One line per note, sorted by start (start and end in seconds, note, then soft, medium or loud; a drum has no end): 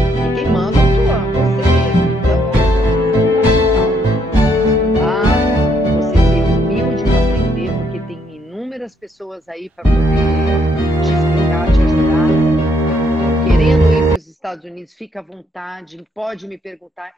0.00 0.14 G3 medium
0.00 0.74 G4 medium
0.00 0.13 B4 medium
0.00 0.13 E5 medium
0.00 0.13 G5 medium
0.14 0.26 E1 soft
0.14 0.23 E1 soft
0.14 0.25 E2 soft
0.14 0.44 B3 medium
0.14 0.23 B4 medium
0.14 0.22 E5 medium
0.14 0.23 G5 medium
0.44 0.56 E1 soft
0.44 0.53 E1 soft
0.44 0.53 E2 soft
0.44 0.55 G3 medium
0.44 0.75 A3 medium
0.44 0.55 B3 medium
0.44 0.52 B4 medium
0.44 0.52 E5 medium
0.73 0.87 E1 medium
0.73 0.83 E1 medium
0.73 0.83 E2 medium
0.73 2.51 G3 medium
0.73 1.63 G4 loud
0.73 1.02 C5 medium
0.73 1.02 E5 medium
0.73 1.03 G5 medium
0.73 taiko medium
1.04 1.17 E1 soft
1.04 1.13 E1 medium
1.04 1.13 E2 medium
1.04 1.12 C5 soft
1.04 1.12 E5 medium
1.04 1.12 G5 soft
1.33 1.43 E1 medium
1.33 1.47 E1 soft
1.33 1.42 E2 medium
1.33 1.46 G3 medium
1.33 1.45 C4 medium
1.33 1.42 C5 medium
1.33 1.42 E5 medium
1.63 1.77 E1 medium
1.63 1.73 E1 medium
1.63 1.73 E2 medium
1.63 2.24 G4 medium
1.63 1.92 C5 medium
1.63 1.92 E5 medium
1.63 1.92 G5 medium
1.63 taiko low-mid medium
1.93 2.03 E1 soft
1.93 2.07 E1 soft
1.93 2.03 E2 medium
1.93 2.01 C5 medium
1.93 2.01 E5 medium
1.93 2.02 G5 medium
1.93 taiko high medium
2.23 2.37 E1 soft
2.23 2.34 E1 medium
2.23 2.34 E2 soft
2.23 2.34 G3 medium
2.23 2.34 C4 medium
2.23 2.32 C5 medium
2.23 2.54 C5 medium
2.23 2.31 E5 medium
2.23 taiko low medium
2.54 2.67 A1 medium
2.54 2.63 A1 medium
2.54 2.62 A2 medium
2.54 4.30 E3 medium
2.54 2.84 F#3 medium
2.54 4.30 C4 medium
2.54 4.17 A4 loud
2.54 2.82 C5 medium
2.54 2.82 E5 medium
2.54 2.82 A5 medium
2.54 taiko medium
2.83 2.97 A1 soft
2.83 2.93 A1 medium
2.83 2.93 A2 medium
2.83 3.15 E3 medium
2.83 2.91 C5 soft
2.83 2.91 E5 soft
2.83 2.91 A5 soft
3.13 3.22 A1 soft
3.13 3.27 A1 soft
3.13 3.23 A2 medium
3.13 3.44 C4 medium
3.13 3.21 C5 medium
3.13 3.21 E5 medium
3.43 3.56 A1 medium
3.43 3.53 A1 medium
3.43 3.52 A2 medium
3.43 3.75 A3 medium
3.43 3.72 C5 medium
3.43 3.72 E5 medium
3.43 3.72 A5 medium
3.43 taiko medium
3.74 3.86 A1 soft
3.74 3.82 A1 soft
3.74 3.83 A2 medium
3.74 4.04 F#3 medium
3.74 3.82 C5 medium
3.74 3.83 E5 medium
3.74 3.82 A5 medium
4.04 4.16 A1 medium
4.04 4.12 A1 medium
4.04 4.12 A2 medium
4.04 4.34 E3 medium
4.04 4.12 C5 medium
4.04 4.13 E5 medium
4.34 4.46 D2 medium
4.34 4.42 D2 medium
4.34 4.43 D2 medium
4.34 4.64 F#3 medium
4.34 6.12 F#3 medium
4.34 6.12 A3 medium
4.34 5.23 A4 loud
4.34 4.62 D5 medium
4.34 4.63 F#5 medium
4.34 4.62 A5 medium
4.34 taiko medium
4.64 4.76 D2 soft
4.64 4.73 D2 medium
4.64 4.94 A3 medium
4.64 4.73 D5 soft
4.64 4.73 F#5 medium
4.64 4.74 A5 soft
4.94 5.06 D2 soft
4.94 5.02 D2 soft
4.94 5.03 D2 soft
4.94 5.25 F#3 medium
4.94 5.03 D5 medium
4.94 5.03 F#5 medium
5.24 5.36 D2 medium
5.24 5.33 D2 medium
5.24 5.55 B3 medium
5.24 6.15 D4 medium
5.24 5.53 D5 medium
5.24 5.52 F#5 medium
5.24 5.53 A5 medium
5.24 taiko medium
5.54 5.66 D2 soft
5.54 5.63 D2 soft
5.54 5.85 A3 medium
5.54 5.63 D5 medium
5.54 5.62 F#5 soft
5.54 5.63 A5 medium
5.84 5.96 D2 soft
5.84 5.93 D2 soft
5.84 5.93 D2 medium
5.84 6.15 F#3 medium
5.84 5.93 D5 medium
5.84 5.93 F#5 soft
6.14 6.26 E1 medium
6.14 6.24 E1 medium
6.14 7.02 E2 medium
6.14 6.24 E2 medium
6.14 7.94 E3 medium
6.14 6.44 G3 medium
6.14 7.97 G3 medium
6.14 7.04 E4 medium
6.14 6.43 B4 medium
6.14 6.43 E5 medium
6.14 6.43 G5 medium
6.14 taiko medium
6.44 6.56 E1 soft
6.44 6.54 E1 medium
6.44 6.54 E2 soft
6.44 6.75 A3 medium
6.44 6.54 B4 soft
6.44 6.54 E5 soft
6.44 6.53 G5 soft
6.74 6.87 E1 soft
6.74 6.84 E1 soft
6.74 6.84 E2 soft
6.74 7.06 B3 medium
6.74 6.85 B4 soft
6.74 6.84 E5 soft
7.04 7.18 E1 medium
7.04 7.14 E1 medium
7.04 7.14 E2 medium
7.04 7.36 G3 medium
7.04 7.97 B3 medium
7.04 7.35 B4 medium
7.04 7.35 E5 medium
7.04 7.34 G5 soft
7.04 taiko medium
7.36 7.48 E1 soft
7.36 7.45 E1 soft
7.36 7.44 E2 soft
7.36 7.67 A3 medium
7.36 7.44 B4 soft
7.36 7.45 E5 soft
7.36 7.45 G5 soft
7.67 7.79 E1 soft
7.67 7.76 E1 soft
7.67 7.75 E2 soft
7.67 7.98 G3 medium
7.67 7.76 B4 soft
7.67 7.75 E5 soft
9.84 10.66 D#2 medium
9.84 14.16 A#3 soft
9.84 9.93 A#3 soft
9.84 14.16 D#4 soft
9.84 13.45 G4 soft
9.84 9.93 G4 soft
9.84 10.73 G4 medium
9.84 11.63 D#5 soft
9.84 9.93 D#5 medium
9.84 10.73 G5 medium
9.84 taiko medium
10.16 10.25 A#3 soft
10.16 10.25 G4 soft
10.16 10.24 D#5 soft
10.46 10.57 D#3 soft
10.46 10.56 G3 soft
10.46 10.55 A#3 soft
10.46 10.55 G4 soft
10.46 10.54 D#5 soft
10.77 11.57 D#2 medium
10.77 10.85 A#3 soft
10.77 11.68 F4 medium
10.77 10.86 G4 soft
10.77 10.85 D#5 soft
10.77 11.66 F5 medium
11.07 11.15 A#3 soft
11.07 11.16 G4 soft
11.07 11.15 D#5 soft
11.36 11.47 D#3 soft
11.36 11.47 G3 soft
11.36 11.46 A#3 soft
11.36 11.46 G4 soft
11.36 11.45 D#5 soft
11.66 12.47 D#2 medium
11.66 12.48 D#2 medium
11.66 11.74 A#3 medium
11.66 12.56 D#4 medium
11.66 11.75 G4 soft
11.66 13.49 C#5 medium
11.66 11.74 C#5 medium
11.66 12.58 D#5 medium
11.66 taiko medium
11.97 12.06 A#3 soft
11.97 12.06 G4 soft
11.97 12.05 C#5 soft
12.28 12.38 C#3 soft
12.28 12.38 G3 soft
12.28 12.36 A#3 soft
12.28 12.36 G4 soft
12.28 12.36 C#5 soft
12.58 13.39 D#2 medium
12.58 13.50 A#3 medium
12.58 12.67 A#3 medium
12.58 12.67 G4 soft
12.58 13.48 A#4 medium
12.58 12.66 C#5 soft
12.87 12.97 A#3 soft
12.87 12.97 G4 soft
12.87 12.95 C#5 soft
13.19 13.30 C#3 medium
13.19 13.30 G3 medium
13.19 13.28 A#3 soft
13.19 13.28 G4 soft
13.19 13.27 C#5 soft
13.49 14.16 D#2 medium
13.49 13.58 G#3 medium
13.49 13.58 G#4 medium
13.49 14.16 G#4 medium
13.49 14.16 A#4 loud
13.49 13.57 C5 medium
13.49 14.16 C5 medium
13.49 14.16 A#5 medium
13.49 taiko medium
13.80 13.88 G#3 soft
13.80 13.88 G#4 medium
13.80 13.88 C5 soft
13.80 taiko low-mid soft
14.10 14.16 C3 medium
14.10 14.16 G#3 medium
14.10 14.16 G#4 soft
14.10 14.16 C5 medium
14.10 taiko low-mid medium